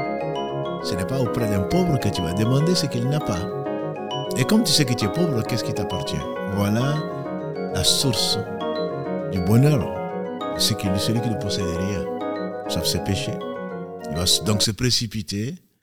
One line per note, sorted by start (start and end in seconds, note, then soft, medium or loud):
0.00 2.80 C#2 medium
0.05 0.17 G#3 medium
0.05 0.16 F4 medium
0.05 0.25 C#5 medium
0.20 0.31 D#3 medium
0.20 0.40 C#4 medium
0.20 0.31 F4 medium
0.20 0.40 G#4 medium
0.20 0.40 G#5 medium
0.35 0.47 G#3 medium
0.35 0.46 F4 medium
0.35 0.55 F5 medium
0.35 0.55 B5 medium
0.50 0.61 C#3 medium
0.50 0.70 F4 medium
0.50 0.61 F4 medium
0.50 0.70 D#5 medium
0.65 0.77 F3 medium
0.65 0.76 F4 medium
0.65 0.85 G#4 loud
0.65 0.85 C#6 medium
0.80 0.92 B3 medium
0.80 0.91 F4 medium
0.80 1.00 B4 medium
0.80 1.00 C#5 medium
0.95 1.07 F3 medium
0.95 1.07 F4 medium
0.95 1.15 C#5 medium
0.95 1.15 G#5 medium
1.10 1.22 F3 medium
1.10 1.21 F4 medium
1.10 1.30 B4 loud
1.25 1.37 B3 medium
1.25 1.45 D#4 medium
1.25 1.36 F4 medium
1.25 1.45 F5 medium
1.25 1.45 D#6 medium
1.40 1.52 C#4 medium
1.40 1.51 F4 medium
1.40 1.60 D#5 medium
1.55 1.67 F3 medium
1.55 1.66 F4 medium
1.55 1.75 F4 medium
1.55 1.75 G#4 loud
1.70 1.82 C#3 medium
1.70 1.90 D#4 medium
1.70 1.81 F4 medium
1.70 1.90 F5 medium
1.85 1.97 G#3 medium
1.85 1.97 F4 medium
1.85 2.05 C#5 medium
2.00 2.12 D#3 medium
2.00 2.20 C#4 medium
2.00 2.11 F4 medium
2.00 2.20 G#4 medium
2.00 2.20 G#5 medium
2.15 2.26 G#3 medium
2.15 2.26 F4 medium
2.15 2.35 F5 medium
2.15 2.35 B5 medium
2.30 2.41 C#3 medium
2.30 2.50 F4 medium
2.30 2.41 F4 soft
2.30 2.50 D#5 medium
2.45 2.56 F3 loud
2.45 2.56 F4 soft
2.45 2.65 G#4 medium
2.45 2.65 C#6 medium
2.60 2.72 B3 medium
2.60 2.71 F4 soft
2.60 2.80 B4 loud
2.60 2.80 C#5 medium
2.75 2.86 F3 medium
2.75 2.89 C#5 medium
2.75 2.95 G#5 medium
2.90 6.40 G#2 medium
2.90 3.02 F#3 medium
2.90 3.01 F#4 soft
2.90 3.10 B4 medium
2.90 3.10 C#5 medium
3.05 3.16 B3 medium
3.05 3.16 F#4 soft
3.05 3.25 F#5 medium
3.20 3.32 C#4 medium
3.20 3.40 D#4 medium
3.20 3.31 F#4 medium
3.20 3.40 D#5 medium
3.20 3.40 D#6 medium
3.35 3.47 F#3 medium
3.35 3.46 F#4 medium
3.35 3.55 G#4 medium
3.35 3.55 D#5 medium
3.50 3.62 C#3 medium
3.50 3.61 F#4 medium
3.50 3.70 F#4 medium
3.50 3.70 F#5 medium
3.65 3.77 G#3 medium
3.65 3.85 D#4 loud
3.65 3.76 F#4 medium
3.65 3.85 C#5 medium
3.80 3.92 D#3 medium
3.80 3.91 F#4 medium
3.80 4.00 G#4 medium
3.96 4.07 G#3 medium
3.96 4.15 C#4 medium
3.96 4.06 F#4 medium
3.96 4.15 F#5 medium
3.96 4.15 G#5 medium
4.11 4.22 C#3 medium
4.11 4.21 F#4 medium
4.11 4.30 D#5 medium
4.11 4.30 B5 medium
4.26 4.37 F#3 medium
4.26 4.45 F#4 medium
4.26 4.36 F#4 medium
4.26 4.45 G#4 medium
4.40 4.52 B3 medium
4.40 4.51 F#4 medium
4.40 4.60 C#5 medium
4.40 4.60 C#6 medium
4.56 4.67 F#3 medium
4.56 4.66 F#4 medium
4.56 4.75 B4 medium
4.56 4.75 G#5 medium
4.70 4.82 F#3 medium
4.70 4.81 F#4 medium
4.70 4.90 B4 medium
4.70 4.90 C#5 medium
4.85 4.97 B3 medium
4.85 4.96 F#4 medium
4.85 5.05 F#5 medium
5.01 5.12 C#4 medium
5.01 5.20 D#4 medium
5.01 5.11 F#4 medium
5.01 5.20 D#5 medium
5.01 5.20 D#6 medium
5.16 5.27 F#3 medium
5.16 5.26 F#4 medium
5.16 5.35 G#4 loud
5.16 5.35 D#5 medium
5.31 5.42 C#3 medium
5.31 5.41 F#4 medium
5.31 5.50 F#4 medium
5.31 5.50 F#5 medium
5.46 5.57 G#3 medium
5.46 5.65 D#4 loud
5.46 5.56 F#4 medium
5.46 5.65 C#5 medium
5.61 5.72 D#3 medium
5.61 5.71 F#4 medium
5.61 5.80 G#4 medium
5.75 5.87 G#3 medium
5.75 5.95 C#4 medium
5.75 5.86 F#4 medium
5.75 5.95 F#5 medium
5.75 5.95 G#5 medium
5.90 6.02 C#3 medium
5.90 6.01 F#4 soft
5.90 6.10 D#5 medium
5.90 6.10 B5 medium
6.05 6.17 F#3 medium
6.05 6.16 F#4 soft
6.05 6.25 F#4 medium
6.05 6.25 G#4 medium
6.20 6.32 B3 medium
6.20 6.31 F#4 soft
6.20 6.40 C#5 medium
6.20 6.40 C#6 medium
6.36 6.47 F#3 medium
6.36 6.55 B4 loud
6.36 6.55 G#5 medium
6.50 10.00 F#2 medium
6.50 6.62 F3 medium
6.50 6.70 A#4 medium
6.50 6.61 A#4 soft
6.50 6.70 A#4 medium
6.65 6.77 G#3 medium
6.65 6.76 A#4 soft
6.65 6.85 F5 medium
6.80 6.92 A#3 medium
6.80 7.00 D#4 medium
6.80 6.91 A#4 soft
6.80 7.00 D#5 medium
6.80 7.00 C#6 medium
6.95 7.07 F3 medium
6.95 7.15 G#4 medium
6.95 7.06 A#4 medium
6.95 7.15 D#5 medium
7.10 7.22 C#3 medium
7.10 7.30 F4 medium
7.10 7.21 A#4 medium
7.10 7.30 F5 medium
7.25 7.37 F#3 medium
7.25 7.45 D#4 medium
7.25 7.36 A#4 medium
7.25 7.45 C#5 medium
7.40 7.52 D#3 medium
7.40 7.60 G#4 loud
7.40 7.51 A#4 medium
7.55 7.67 F#3 medium
7.55 7.75 C#4 medium
7.55 7.66 A#4 medium
7.55 7.75 F5 medium
7.55 7.75 F#5 medium
7.70 7.82 C#3 medium
7.70 7.81 A#4 medium
7.70 7.90 D#5 medium
7.85 7.97 F3 medium
7.85 8.05 F4 medium
7.85 8.05 G#4 medium
7.85 7.96 A#4 medium
8.01 8.12 G#3 medium
8.01 8.11 A#4 medium
8.01 8.20 C#5 medium
8.01 8.20 A#5 medium
8.15 8.27 F3 medium
8.15 8.35 G#4 loud
8.15 8.26 A#4 medium
8.15 8.35 F#5 medium
8.30 8.42 F3 medium
8.30 8.41 A#4 medium
8.30 8.50 A#4 medium
8.46 8.57 G#3 medium
8.46 8.56 A#4 medium
8.46 8.65 F5 medium
8.61 8.72 A#3 medium
8.61 8.80 D#4 medium
8.61 8.71 A#4 medium
8.61 8.80 D#5 medium
8.61 8.80 C#6 medium
8.76 8.87 F3 loud
8.76 8.95 G#4 medium
8.76 8.86 A#4 medium
8.76 8.95 D#5 medium
8.90 9.02 C#3 medium
8.90 9.10 F4 medium
8.90 9.01 A#4 medium
8.90 9.10 F5 medium
9.05 9.17 F#3 medium
9.05 9.25 D#4 medium
9.05 9.16 A#4 medium
9.05 9.25 C#5 medium
9.21 9.32 D#3 loud
9.21 9.40 G#4 medium
9.21 9.31 A#4 medium
9.36 9.47 F#3 medium
9.36 9.55 C#4 medium
9.36 9.46 A#4 medium
9.36 9.55 F5 medium
9.36 9.55 F#5 medium
9.51 9.62 C#3 medium
9.51 9.61 A#4 medium
9.51 9.70 D#5 medium
9.66 9.77 F3 loud
9.66 9.85 F4 medium
9.66 9.85 G#4 medium
9.66 9.76 A#4 soft
9.81 9.92 G#3 medium
9.81 9.91 A#4 soft
9.81 10.00 C#5 medium
9.81 10.00 A#5 medium
9.95 10.07 F3 medium
9.95 10.15 G#4 loud
9.95 10.15 F#5 medium
10.10 13.60 G#2 medium
10.10 10.22 F#3 medium
10.10 10.30 B4 loud
10.10 10.21 B4 soft
10.10 10.30 C#5 medium
10.26 10.37 B3 medium
10.26 10.36 B4 soft
10.26 10.45 F#5 medium
10.41 10.52 C#4 medium
10.41 10.60 D#4 medium
10.41 10.52 B4 medium
10.41 10.60 D#5 medium
10.41 10.60 D#6 medium
10.56 10.67 F#3 medium
10.56 10.75 G#4 medium
10.56 10.66 B4 medium
10.56 10.75 D#5 medium
10.70 10.90 F#4 medium
10.70 10.81 B4 medium
10.70 10.90 F#5 medium
10.85 10.97 G#3 medium
10.85 11.05 D#4 loud
10.85 10.96 B4 medium
10.85 11.05 C#5 medium
11.00 11.12 D#3 medium
11.00 11.20 G#4 medium
11.00 11.11 B4 medium
11.15 11.27 G#3 medium
11.15 11.35 C#4 medium
11.15 11.26 B4 medium
11.15 11.35 F#5 medium
11.15 11.35 G#5 medium
11.31 11.42 C#3 medium
11.31 11.42 B4 medium
11.31 11.50 D#5 medium
11.45 11.57 F#3 medium
11.45 11.65 F#4 medium
11.45 11.65 G#4 medium
11.45 11.56 B4 medium
11.60 11.72 B3 medium
11.60 11.71 B4 medium
11.60 11.80 C#5 medium
11.60 11.80 C#6 medium
11.75 11.87 F#3 medium
11.75 11.95 B4 medium
11.75 11.86 B4 medium
11.75 11.95 G#5 medium
11.90 12.02 F#3 medium
11.90 12.10 B4 medium
11.90 12.01 B4 medium
11.90 12.10 C#5 medium
12.06 12.17 B3 medium
12.06 12.16 B4 medium
12.06 12.25 F#5 medium
12.20 12.32 C#4 medium
12.20 12.40 D#4 medium
12.20 12.31 B4 medium
12.20 12.40 D#5 medium
12.20 12.40 D#6 medium
12.36 12.47 F#3 medium
12.36 12.55 G#4 medium
12.36 12.46 B4 medium
12.36 12.55 D#5 medium
12.51 12.70 F#4 medium
12.51 12.61 B4 medium
12.51 12.70 F#5 medium
12.66 12.77 G#3 medium
12.66 12.85 D#4 medium
12.66 12.76 B4 medium
12.66 12.85 C#5 medium
12.80 12.92 D#3 medium
12.80 13.00 G#4 medium
12.80 12.91 B4 medium
12.95 13.07 G#3 medium
12.95 13.15 C#4 medium
12.95 13.06 B4 medium
12.95 13.15 F#5 medium
12.95 13.15 G#5 medium
13.10 13.22 C#3 medium
13.10 13.21 B4 soft
13.10 13.30 D#5 medium
13.25 13.37 F#3 medium
13.25 13.45 F#4 medium
13.25 13.45 G#4 medium
13.25 13.36 B4 soft
13.40 13.52 B3 medium
13.40 13.51 B4 soft
13.40 13.60 C#5 medium
13.40 13.60 C#6 medium
13.56 13.67 F#3 medium
13.56 13.75 B4 medium
13.56 13.75 G#5 medium
13.71 14.64 F#2 medium
13.71 13.82 F3 medium
13.71 13.81 A#4 soft
13.71 13.90 A#4 medium
13.86 13.96 A#4 soft
13.86 14.05 F5 medium
14.00 14.12 A#3 medium
14.00 14.11 A#4 soft
14.00 14.20 D#5 medium
14.15 14.27 F3 medium
14.15 14.35 G#4 medium
14.15 14.26 A#4 medium
14.15 14.35 D#5 medium
14.30 14.50 F4 medium
14.30 14.41 A#4 medium
14.30 14.50 F5 medium
14.45 14.57 F#3 medium
14.45 14.64 D#4 medium
14.45 14.56 A#4 medium
14.45 14.64 C#5 medium
14.60 14.64 D#3 medium
14.60 14.64 G#4 medium
14.60 14.64 A#4 medium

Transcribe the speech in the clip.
ce n'est pas auprès d'un pauvre que tu vas demander ce qu'il n'a pas. Et comme tu sais que tu es pauvre, qu'est-ce qui t'appartient? Voilà la source du bonheur de celui qui ne possède rien, sauf ses péchés. Il va donc se précipiter